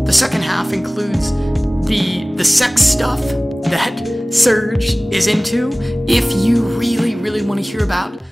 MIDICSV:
0, 0, Header, 1, 6, 480
1, 0, Start_track
1, 0, Key_signature, -5, "minor"
1, 0, Tempo, 833333
1, 1613, Time_signature, 4, 2, 24, 8
1, 4715, End_track
2, 0, Start_track
2, 0, Title_t, "Vibraphone"
2, 0, Program_c, 0, 11
2, 0, Note_on_c, 0, 75, 77
2, 1356, Note_off_c, 0, 75, 0
2, 1618, Note_on_c, 0, 75, 102
2, 1854, Note_on_c, 0, 73, 95
2, 1863, Note_off_c, 0, 75, 0
2, 2092, Note_on_c, 0, 77, 109
2, 2101, Note_off_c, 0, 73, 0
2, 2309, Note_on_c, 0, 69, 61
2, 2311, Note_off_c, 0, 77, 0
2, 2335, Note_off_c, 0, 69, 0
2, 2336, Note_on_c, 0, 70, 80
2, 4715, Note_off_c, 0, 70, 0
2, 4715, End_track
3, 0, Start_track
3, 0, Title_t, "Tine electric piano"
3, 0, Program_c, 1, 4
3, 0, Control_c, 1, 64, 127
3, 0, Note_on_c, 1, 58, 62
3, 0, Note_on_c, 1, 60, 56
3, 0, Note_on_c, 1, 63, 59
3, 0, Note_on_c, 1, 67, 68
3, 621, Note_off_c, 1, 58, 0
3, 629, Note_on_c, 1, 57, 72
3, 635, Note_off_c, 1, 60, 0
3, 646, Note_off_c, 1, 63, 0
3, 654, Note_on_c, 1, 61, 73
3, 659, Note_off_c, 1, 67, 0
3, 659, Control_c, 1, 64, 0
3, 679, Note_on_c, 1, 63, 74
3, 703, Note_on_c, 1, 68, 86
3, 754, Control_c, 1, 64, 127
3, 1582, Note_off_c, 1, 57, 0
3, 1590, Note_on_c, 1, 58, 59
3, 1595, Note_off_c, 1, 61, 0
3, 1607, Note_off_c, 1, 63, 0
3, 1616, Note_on_c, 1, 61, 58
3, 1620, Note_off_c, 1, 68, 0
3, 1622, Control_c, 1, 64, 0
3, 1639, Note_on_c, 1, 65, 57
3, 1666, Note_on_c, 1, 68, 65
3, 1714, Control_c, 1, 64, 127
3, 3499, Note_off_c, 1, 58, 0
3, 3505, Note_on_c, 1, 60, 71
3, 3512, Note_off_c, 1, 61, 0
3, 3523, Note_off_c, 1, 65, 0
3, 3532, Note_on_c, 1, 61, 68
3, 3537, Note_off_c, 1, 68, 0
3, 3554, Note_on_c, 1, 65, 72
3, 3581, Note_on_c, 1, 70, 83
3, 4715, Note_off_c, 1, 60, 0
3, 4715, Note_off_c, 1, 61, 0
3, 4715, Note_off_c, 1, 65, 0
3, 4715, Note_off_c, 1, 70, 0
3, 4715, End_track
4, 0, Start_track
4, 0, Title_t, "Analog synth pad"
4, 0, Program_c, 2, 89
4, 0, Note_on_c, 2, 48, 85
4, 0, Note_on_c, 2, 55, 72
4, 0, Note_on_c, 2, 58, 76
4, 0, Note_on_c, 2, 63, 87
4, 641, Note_off_c, 2, 48, 0
4, 641, Note_off_c, 2, 58, 0
4, 642, Note_off_c, 2, 55, 0
4, 647, Note_on_c, 2, 49, 69
4, 647, Note_on_c, 2, 53, 77
4, 649, Note_on_c, 2, 68, 72
4, 650, Note_on_c, 2, 57, 90
4, 1591, Note_off_c, 2, 63, 0
4, 1601, Note_off_c, 2, 53, 0
4, 1601, Note_off_c, 2, 68, 0
4, 1602, Note_off_c, 2, 57, 0
4, 1610, Note_on_c, 2, 58, 77
4, 1612, Note_on_c, 2, 56, 83
4, 4715, Note_off_c, 2, 49, 0
4, 4715, Note_off_c, 2, 56, 0
4, 4715, Note_off_c, 2, 58, 0
4, 4715, End_track
5, 0, Start_track
5, 0, Title_t, "Upright bass"
5, 0, Program_c, 3, 32
5, 662, Note_on_c, 3, 29, 100
5, 1085, Note_off_c, 3, 29, 0
5, 1618, Note_on_c, 3, 34, 98
5, 1970, Note_off_c, 3, 34, 0
5, 2817, Note_on_c, 3, 32, 87
5, 3029, Note_off_c, 3, 32, 0
5, 3301, Note_on_c, 3, 29, 77
5, 3532, Note_off_c, 3, 29, 0
5, 3532, Note_on_c, 3, 34, 95
5, 3887, Note_off_c, 3, 34, 0
5, 4715, End_track
6, 0, Start_track
6, 0, Title_t, "Drums"
6, 176, Note_on_c, 9, 82, 63
6, 182, Note_on_c, 9, 42, 90
6, 191, Note_on_c, 9, 38, 102
6, 233, Note_off_c, 9, 82, 0
6, 240, Note_off_c, 9, 42, 0
6, 249, Note_off_c, 9, 38, 0
6, 413, Note_on_c, 9, 82, 42
6, 422, Note_on_c, 9, 42, 72
6, 470, Note_off_c, 9, 82, 0
6, 479, Note_off_c, 9, 42, 0
6, 570, Note_on_c, 9, 82, 54
6, 578, Note_on_c, 9, 42, 34
6, 628, Note_off_c, 9, 82, 0
6, 636, Note_off_c, 9, 42, 0
6, 656, Note_on_c, 9, 42, 81
6, 658, Note_on_c, 9, 36, 85
6, 661, Note_on_c, 9, 82, 70
6, 713, Note_off_c, 9, 42, 0
6, 716, Note_off_c, 9, 36, 0
6, 719, Note_off_c, 9, 82, 0
6, 895, Note_on_c, 9, 42, 59
6, 897, Note_on_c, 9, 36, 82
6, 904, Note_on_c, 9, 82, 49
6, 952, Note_off_c, 9, 42, 0
6, 954, Note_off_c, 9, 36, 0
6, 962, Note_off_c, 9, 82, 0
6, 1053, Note_on_c, 9, 82, 51
6, 1111, Note_off_c, 9, 82, 0
6, 1131, Note_on_c, 9, 82, 65
6, 1138, Note_on_c, 9, 42, 75
6, 1153, Note_on_c, 9, 38, 108
6, 1189, Note_off_c, 9, 82, 0
6, 1196, Note_off_c, 9, 42, 0
6, 1211, Note_off_c, 9, 38, 0
6, 1374, Note_on_c, 9, 42, 46
6, 1380, Note_on_c, 9, 82, 46
6, 1432, Note_off_c, 9, 42, 0
6, 1437, Note_off_c, 9, 82, 0
6, 1615, Note_on_c, 9, 36, 113
6, 1619, Note_on_c, 9, 42, 82
6, 1626, Note_on_c, 9, 82, 62
6, 1672, Note_off_c, 9, 36, 0
6, 1677, Note_off_c, 9, 42, 0
6, 1683, Note_off_c, 9, 82, 0
6, 1854, Note_on_c, 9, 82, 45
6, 1856, Note_on_c, 9, 42, 59
6, 1912, Note_off_c, 9, 82, 0
6, 1913, Note_off_c, 9, 42, 0
6, 2092, Note_on_c, 9, 82, 67
6, 2101, Note_on_c, 9, 42, 90
6, 2110, Note_on_c, 9, 38, 107
6, 2149, Note_off_c, 9, 82, 0
6, 2158, Note_off_c, 9, 42, 0
6, 2168, Note_off_c, 9, 38, 0
6, 2333, Note_on_c, 9, 82, 40
6, 2336, Note_on_c, 9, 42, 71
6, 2391, Note_off_c, 9, 82, 0
6, 2393, Note_off_c, 9, 42, 0
6, 2488, Note_on_c, 9, 42, 32
6, 2491, Note_on_c, 9, 82, 51
6, 2546, Note_off_c, 9, 42, 0
6, 2549, Note_off_c, 9, 82, 0
6, 2571, Note_on_c, 9, 42, 77
6, 2581, Note_on_c, 9, 82, 66
6, 2628, Note_off_c, 9, 42, 0
6, 2639, Note_off_c, 9, 82, 0
6, 2737, Note_on_c, 9, 36, 98
6, 2795, Note_off_c, 9, 36, 0
6, 2813, Note_on_c, 9, 42, 56
6, 2815, Note_on_c, 9, 36, 82
6, 2826, Note_on_c, 9, 82, 53
6, 2870, Note_off_c, 9, 42, 0
6, 2873, Note_off_c, 9, 36, 0
6, 2884, Note_off_c, 9, 82, 0
6, 2974, Note_on_c, 9, 82, 52
6, 3032, Note_off_c, 9, 82, 0
6, 3054, Note_on_c, 9, 82, 64
6, 3057, Note_on_c, 9, 42, 82
6, 3071, Note_on_c, 9, 38, 117
6, 3111, Note_off_c, 9, 82, 0
6, 3114, Note_off_c, 9, 42, 0
6, 3129, Note_off_c, 9, 38, 0
6, 3292, Note_on_c, 9, 42, 53
6, 3301, Note_on_c, 9, 82, 46
6, 3349, Note_off_c, 9, 42, 0
6, 3359, Note_off_c, 9, 82, 0
6, 3532, Note_on_c, 9, 36, 107
6, 3536, Note_on_c, 9, 42, 77
6, 3545, Note_on_c, 9, 82, 63
6, 3590, Note_off_c, 9, 36, 0
6, 3594, Note_off_c, 9, 42, 0
6, 3602, Note_off_c, 9, 82, 0
6, 3772, Note_on_c, 9, 82, 48
6, 3776, Note_on_c, 9, 42, 59
6, 3830, Note_off_c, 9, 82, 0
6, 3834, Note_off_c, 9, 42, 0
6, 3926, Note_on_c, 9, 82, 56
6, 3936, Note_on_c, 9, 42, 33
6, 3984, Note_off_c, 9, 82, 0
6, 3994, Note_off_c, 9, 42, 0
6, 4011, Note_on_c, 9, 82, 62
6, 4017, Note_on_c, 9, 42, 92
6, 4026, Note_on_c, 9, 38, 109
6, 4069, Note_off_c, 9, 82, 0
6, 4074, Note_off_c, 9, 42, 0
6, 4084, Note_off_c, 9, 38, 0
6, 4249, Note_on_c, 9, 82, 41
6, 4258, Note_on_c, 9, 42, 69
6, 4306, Note_off_c, 9, 82, 0
6, 4316, Note_off_c, 9, 42, 0
6, 4406, Note_on_c, 9, 82, 57
6, 4410, Note_on_c, 9, 42, 34
6, 4463, Note_off_c, 9, 82, 0
6, 4467, Note_off_c, 9, 42, 0
6, 4489, Note_on_c, 9, 42, 87
6, 4494, Note_on_c, 9, 36, 84
6, 4495, Note_on_c, 9, 82, 66
6, 4547, Note_off_c, 9, 42, 0
6, 4551, Note_off_c, 9, 36, 0
6, 4552, Note_off_c, 9, 82, 0
6, 4715, End_track
0, 0, End_of_file